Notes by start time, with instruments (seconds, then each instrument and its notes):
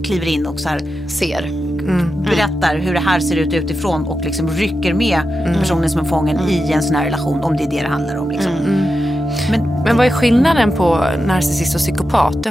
Already playing: synth drone D2 D3, ambient pad D4 A4 C5, singing bowl F4
1.34 ambient pad E5
2.22 ambient pad F5
3.00 kettle gongs C4
9.39 kettle gongs F2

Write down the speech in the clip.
kliver in och så Ser. berättar hur det här ser ut utifrån och liksom rycker med personen som är fången i en sån här relation. Om det är det det handlar om. Liksom. Men, Men vad är skillnaden på narcissist och psykopat? Det